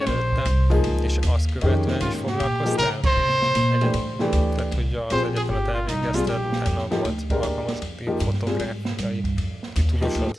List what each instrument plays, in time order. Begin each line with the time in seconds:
0.06 upright bass A#1, trumpet C5, snare, ride
0.32 kick
0.45 upright bass C2, hi-hat pedal, ride
0.70 upright piano F3 A#3 D#4 G#4, ride
0.84 upright bass C#2, ride
1.23 upright bass D#2, hi-hat pedal, ride
1.49 ride
1.61 upright bass F2, upright piano D#3 G#3 C#4 G4, ride
1.88 snare
2.00 upright bass G#2, trumpet F4, hi-hat pedal, ride
2.14 snare
2.27 trumpet G4, snare
2.40 upright bass A#2, ride
2.65 upright piano F3 A#3 D#4 G#4, snare
2.78 upright bass C#3, trumpet A#4, hi-hat pedal, ride
3.03 trumpet C5, kick, crash
3.17 upright bass C3
3.29 snare
3.42 snare
3.55 upright bass A#2, hi-hat pedal, ride
3.81 upright piano E3 A3 D4 G4, ride
3.94 upright bass A2, ride
4.19 upright piano E3 A3 D4 G4, snare
4.32 upright bass D2, hi-hat pedal, ride
4.58 ride
4.72 upright bass C2, ride
4.98 muted upright bass stroke
5.10 upright bass A#1, upright piano C4 F4 G4 G#4, trumpet C5, hi-hat pedal, ride
5.36 trumpet G#4, ride
5.49 upright bass G1, trumpet G4
5.74 trumpet F4
5.88 upright bass C2, trumpet D#4, hi-hat pedal, ride
6.01 snare
6.14 upright piano G3 C4 F4 G#4, trumpet F4, snare, ride
6.27 upright bass A#1, trumpet G4, ride
6.52 snare
6.66 upright bass F2, hi-hat pedal, ride
6.78 snare
6.91 upright piano F3 A#3 D#4 G4, snare, ride
7.04 upright bass D2, ride
7.30 upright piano G#3 D4 G4 A#4, kick, ride
7.43 upright bass D#2, hi-hat pedal, ride
7.68 muted upright bass stroke, snare, ride
7.81 upright bass F2, ride
8.07 upright piano F3 A#3 D#4 G4
8.20 upright bass G2, hi-hat pedal, ride
8.33 snare
8.46 upright piano G3 C4 F4 G#4, snare, ride
8.59 upright bass G#2, ride
8.85 snare
8.98 upright bass G2, hi-hat pedal, ride
9.24 kick, ride
9.37 upright bass F2, ride
9.63 snare
9.76 upright bass D#2, hi-hat pedal, ride
10.02 upright piano F3 A#3 D#4 G4, ride
10.15 upright bass D2, ride
10.28 snare